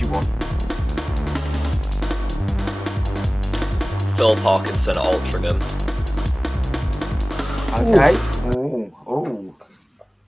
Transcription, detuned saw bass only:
0.00 0.21 D2 medium
0.22 0.77 D1 loud
0.79 0.88 A1 medium
0.89 1.72 D2 medium
1.73 2.28 G1 loud
2.30 2.39 D1 medium
2.40 3.22 G2 medium
3.24 3.79 G1 loud
3.81 3.90 D1 medium
3.91 4.74 G2 medium
4.75 5.30 C2 medium
5.31 5.41 G1 medium
5.42 6.24 G1 medium
6.26 6.81 C2 loud
6.82 6.92 G1 medium
6.93 7.75 G1 medium
7.77 8.32 A1 loud
8.33 8.43 E1 medium
8.44 8.55 E1 medium

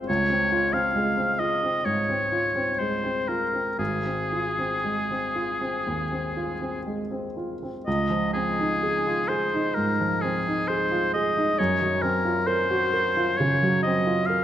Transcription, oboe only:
0.09 0.75 C#5 medium
0.74 1.41 F5 medium
1.39 1.86 D#5 medium
1.85 2.81 C#5 medium
2.79 3.30 C5 soft
3.28 3.78 A#4 soft
3.79 6.82 G#4 medium
7.86 8.31 D#5 medium
8.34 9.30 G#4 medium
9.28 9.77 C5 medium
9.75 10.23 A#4 medium
10.21 10.69 G#4 medium
10.68 11.13 C5 medium
11.14 11.60 D#5 medium
11.58 12.04 C#5 medium
12.02 12.49 A#4 medium
12.47 13.39 C5 medium
13.38 13.82 C#5 medium
13.83 14.28 D#5 medium
14.26 14.43 F5 medium

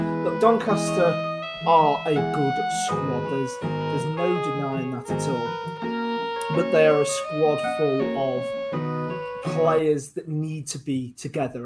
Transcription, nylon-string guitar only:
0.00 0.31 E3 medium
0.00 0.33 G#3 medium
0.00 0.33 B3 medium
0.00 0.33 E4 medium
0.00 0.34 G#4 medium
0.32 0.62 E3 medium
0.32 0.63 G#3 medium
0.68 1.03 E3 medium
0.68 1.06 G#3 medium
0.68 1.06 B3 medium
0.68 1.06 E4 medium
0.68 1.06 G#4 medium
1.04 1.34 E3 soft
1.04 1.36 G#3 medium
1.61 1.78 E3 soft
1.61 1.80 G#3 medium
1.79 2.08 E3 medium
1.79 2.10 G#3 medium
2.15 2.32 E3 medium
2.15 2.34 G#3 medium
2.15 2.34 B3 medium
2.15 2.34 E4 medium
2.15 2.35 G#4 medium
2.33 2.50 E3 soft
2.33 2.53 G#3 medium
2.51 2.69 E3 medium
2.51 2.72 G#3 soft
2.71 2.89 E3 soft
2.71 2.90 G#3 soft
2.89 3.23 G#2 medium
2.89 3.25 D#3 medium
2.89 3.26 F#3 medium
2.89 3.26 B3 medium
2.89 3.26 D#4 medium
2.89 3.27 G#4 medium
3.24 3.54 G#2 soft
3.24 3.55 D#3 soft
3.24 3.56 F#3 medium
3.61 3.97 G#2 medium
3.61 3.99 D#3 medium
3.61 3.99 F#3 medium
3.61 3.99 B3 medium
3.61 3.99 D#4 medium
3.61 3.99 G#4 medium
3.98 4.28 G#2 medium
3.98 4.29 D#3 medium
3.98 4.29 F#3 medium
4.54 4.71 G#2 soft
4.54 4.73 D#3 soft
4.54 4.73 F#3 soft
4.72 5.01 G#2 soft
4.72 5.02 D#3 medium
4.72 5.03 F#3 soft
5.08 5.26 G#2 medium
5.08 5.27 D#3 medium
5.08 5.27 F#3 medium
5.08 5.27 B3 medium
5.08 5.27 D#4 medium
5.08 5.27 G#4 medium
5.27 5.43 G#2 medium
5.27 5.45 D#3 medium
5.27 5.46 F#3 medium
5.44 5.61 G#2 medium
5.44 5.63 D#3 medium
5.44 5.64 F#3 medium
5.62 5.81 G#2 soft
5.62 5.82 D#3 soft
5.62 5.81 F#3 soft
5.82 6.17 A#3 medium
5.82 6.18 C#4 medium
5.82 6.19 F#4 medium
5.82 6.19 A#4 medium
6.18 6.47 A#3 soft
6.18 6.48 C#4 medium
6.53 6.90 A#3 medium
6.53 6.91 C#4 medium
6.53 6.92 F#4 medium
6.53 6.92 A#4 medium
6.91 7.20 A#3 medium
7.45 7.62 A#3 soft
7.45 7.65 C#4 soft
7.63 7.93 A#3 medium
7.63 7.94 C#4 medium
7.99 8.16 A#3 medium
7.99 8.19 C#4 medium
7.99 8.19 F#4 medium
7.99 8.19 A#4 medium
8.17 8.34 A#3 soft
8.17 8.37 C#4 soft
8.35 8.52 A#3 medium
8.35 8.55 C#4 medium
8.53 8.72 A#3 soft
8.53 8.72 C#4 soft
8.71 9.06 B2 medium
8.71 9.07 D#3 medium
8.71 9.09 F#3 medium
8.71 9.10 B3 medium
8.71 9.10 D#4 medium
8.71 9.10 B4 medium
9.07 9.38 B2 soft
9.07 9.39 D#3 soft
9.07 9.39 F#3 medium
9.44 9.79 B2 medium
9.44 9.79 D#3 medium
9.44 9.79 F#3 medium
9.44 9.79 B3 medium
9.44 9.79 D#4 medium
9.44 9.79 B4 medium

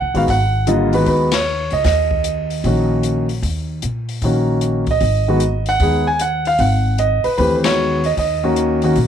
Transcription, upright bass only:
0.02 0.14 C#2 medium
0.14 0.26 A1 medium
0.28 1.03 G#1 medium
1.07 1.68 D#2 medium
1.72 1.84 C#2 medium
1.85 2.60 D#2 medium
2.64 3.39 A#1 medium
3.42 3.79 D#2 medium
3.83 4.19 A#2 medium
4.22 4.97 A#1 medium
5.01 5.76 G#1 medium
5.80 6.55 D#2 medium
6.59 7.20 G#1 medium
7.25 muted upright bass stroke soft
7.38 8.13 D#2 medium
8.17 8.92 D#2 medium
8.96 9.07 A#1 medium

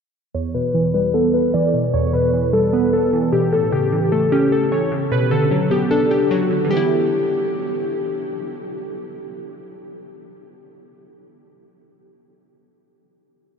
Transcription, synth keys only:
0.35 0.53 C#5 medium
0.54 0.92 B4 medium
0.94 1.13 B4 medium
1.14 1.32 A4 medium
1.34 1.52 B4 medium
1.54 1.72 D5 medium
1.94 2.12 C#5 medium
2.13 2.51 B4 medium
2.53 2.72 A4 medium
2.73 2.92 B4 medium
2.93 3.30 A4 medium
3.33 3.51 G4 medium
3.53 3.71 A4 medium
3.72 4.10 G4 medium
4.12 4.31 A4 medium
4.32 4.50 G4 medium
4.52 4.70 A4 medium
4.72 4.90 C#5 medium
5.12 5.30 B4 medium
5.31 5.69 A4 medium
5.71 5.89 G4 medium
5.91 6.09 A4 medium
6.11 6.29 G4 medium
6.31 6.68 F#4 medium
6.70 7.86 G4 medium

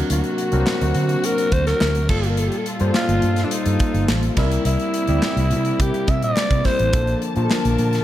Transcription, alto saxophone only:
0.11 1.27 F#4 medium
1.25 1.54 A#4 loud
1.53 1.66 C5 loud
1.67 2.06 A#4 loud
2.09 2.31 A4 medium
2.30 2.40 A#4 medium
2.39 2.50 A4 medium
2.48 2.59 G4 medium
2.58 2.67 A4 medium
2.96 3.46 F4 loud
3.45 3.54 D4 medium
3.52 4.09 D#4 loud
4.38 4.64 E4 medium
4.66 5.83 E4 loud
5.81 6.11 G4 medium
6.10 6.23 E5 loud
6.23 6.67 D5 loud
6.65 7.22 C5 loud
7.44 7.54 A4 medium
7.53 8.03 A#4 medium

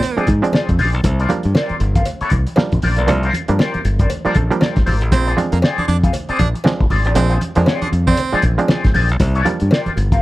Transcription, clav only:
0.17 0.27 F3 medium
0.17 0.27 G#3 medium
0.17 0.27 C4 medium
0.17 0.28 D4 medium
0.42 0.84 F3 medium
0.42 0.84 G#3 medium
0.42 0.85 C4 medium
0.42 0.85 D4 loud
1.29 1.79 F3 medium
1.29 1.79 G3 medium
1.29 1.79 A#3 medium
1.29 1.79 D4 medium
2.56 2.77 F3 medium
2.56 2.77 G3 medium
2.56 2.77 A#3 medium
2.56 2.77 D4 medium
2.97 3.03 A#3 medium
2.97 3.03 D4 medium
3.07 3.28 F3 medium
3.07 3.28 G3 medium
3.07 3.28 A#3 medium
3.07 3.28 D4 medium
3.48 3.83 F3 medium
3.48 3.84 G3 medium
3.48 3.84 A#3 medium
3.48 3.84 D4 medium
4.25 4.35 F3 medium
4.25 4.35 G3 medium
4.25 4.35 A#3 medium
4.25 4.35 D4 medium
4.36 4.59 A4 medium
4.51 4.92 F3 loud
4.51 4.92 G3 medium
4.51 4.93 A#3 medium
4.51 4.93 D4 loud
4.61 4.85 A#4 medium
4.86 5.10 C5 medium
5.37 5.87 F3 medium
5.37 5.87 G#3 medium
5.37 5.87 C4 medium
5.37 5.87 D4 medium
6.64 6.85 F3 medium
6.64 6.85 G#3 medium
6.64 6.85 C4 medium
6.64 6.85 D4 medium
7.05 7.11 C4 medium
7.05 7.11 D4 medium
7.15 7.36 F3 medium
7.15 7.36 G#3 medium
7.15 7.36 C4 medium
7.15 7.36 D4 medium
7.56 7.91 F3 medium
7.56 7.91 G#3 medium
7.56 7.92 C4 medium
7.56 7.92 D4 loud
8.32 8.43 F3 medium
8.32 8.43 G#3 medium
8.32 8.43 C4 medium
8.32 8.43 D4 medium
8.58 9.00 F3 loud
8.58 9.00 G#3 medium
8.58 9.00 C4 medium
8.58 9.01 D4 loud
9.45 9.95 F3 medium
9.45 9.95 G3 medium
9.45 9.95 A#3 medium
9.45 9.96 D4 medium

